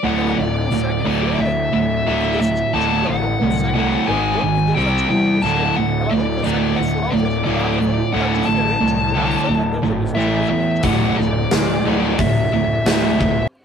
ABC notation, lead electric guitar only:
X:1
M:4/4
L:1/8
Q:1/4=89
K:Dmix
V:1 name="Lead electric guitar"
f d2 d e e e e | a f2 f ^g g =g g | a f d d f d d d | f a4- a e e |
f d2 d e e e e |]